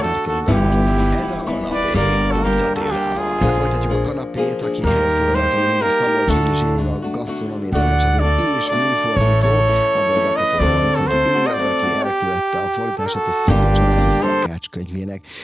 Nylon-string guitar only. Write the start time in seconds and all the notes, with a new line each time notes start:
0.00 D3 A3 D4 F#4
0.48 G2 D3 E3 G3 B3 E4
0.98 E3 G3 B3 E4
1.22 E3 G3 B3 E4
1.46 E3 G3 B3 E4
1.71 E3 G3 B3 E4
1.95 G2 D3 G3 A#3 D4 G4
2.44 G3 A#3 D4 G4
2.91 G3 A#3 D4 G4
3.41 A#2 D3 F3 A#3 D4 G#4
3.89 F3 A#3 D4 G#4
4.36 F3 A#3 D4 G#4
4.62 F3 A#3 D4 G#4
4.86 D#3 G3 A#3 D#4 G4
5.33 G3 A#3 D#4 G4
5.58 A#3 D#4 G4
5.81 G3 A#3 D#4 G4
6.06 A#3 D#4 G4
6.29 D3 A3 D4 F#4
6.77 D3 A3 D4 F#4
7.02 A3 D4 F#4
7.27 D3 A3 D4 F#4
7.74 D3 A3 D4 F#4
8.24 D3 A3 D4 F#4
8.71 D3 A3 D4 F#4
9.20 A2 E3 A3 C#4 E4
9.67 E3 A3 C#4 E4
10.14 E3 A3 C#4 E4
10.61 D3 A3 C4 F#4
11.09 D3 A3 C4 F#4
11.34 A3 C4 F#4
11.57 D3 A3 C4 F#4
11.82 A3 C4 F#4
13.49 G2 D3 G3 A#3 D4 G4
13.97 G3 A#3 D4 G4
14.22 G3 A#3 D4 G4